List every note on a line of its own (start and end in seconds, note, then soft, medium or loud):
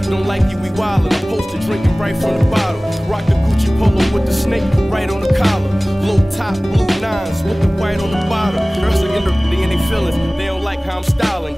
0.00 1.51 G2 medium
0.00 0.40 G3 medium
0.07 0.88 G4 medium
0.24 0.56 B3 medium
0.41 0.73 G3 medium
0.57 1.55 B3 medium
0.74 1.55 G3 medium
0.89 1.05 G4 medium
1.05 1.22 F#4 medium
1.23 1.38 G4 medium
1.39 1.54 B4 loud
1.56 2.50 A2 medium
1.71 1.97 E4 medium
1.88 2.37 E3 medium
2.06 2.53 E4 medium
2.20 2.52 C4 medium
2.38 2.53 E3 medium
2.52 3.47 G#2 medium
2.69 2.95 E4 loud
2.87 3.33 E3 medium
3.03 3.51 E4 medium
3.19 3.50 B3 medium
3.35 3.50 E3 medium
3.51 5.37 A2 medium
3.66 3.96 G4 medium
3.83 4.28 G3 medium
3.97 4.76 G4 medium
4.14 4.43 C4 medium
4.30 4.60 G3 medium
4.44 5.39 C4 medium
4.61 5.40 G3 medium
4.78 4.92 G4 medium
4.92 5.08 F#4 medium
5.08 5.22 G4 medium
5.23 5.39 C5 loud
5.40 7.25 G2 medium
5.53 5.86 G4 medium
5.71 6.17 G3 medium
5.87 6.63 G4 medium
6.03 6.32 E4 medium
6.18 6.47 G3 medium
6.33 7.29 E4 medium
6.48 7.29 G3 medium
6.64 6.79 G4 medium
6.79 6.96 F#4 medium
6.96 7.12 G4 medium
7.12 7.29 E5 loud
7.29 9.24 E2 medium
7.45 7.77 G4 medium
7.61 8.10 G3 medium
7.78 8.60 G4 medium
7.96 8.25 B3 medium
8.11 8.42 G3 medium
8.26 9.27 B3 medium
8.43 9.27 G3 medium
8.61 8.92 G4 medium
8.76 9.27 F#4 medium
8.93 9.27 G4 medium
9.09 9.27 B4 loud
9.28 10.32 A2 medium
9.44 9.79 E4 medium
9.62 10.14 E3 medium
9.80 10.32 E4 medium
9.96 10.32 C4 medium
10.15 10.32 E3 medium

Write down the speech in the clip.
Don't like you, we wildin'. I'm posted drinking right from the bottle. Rock the Gucci polo with the snake right on the collar. Low top, blue nines with the white on the bottom. Girls they in their feelings, they don't like how I'm styling.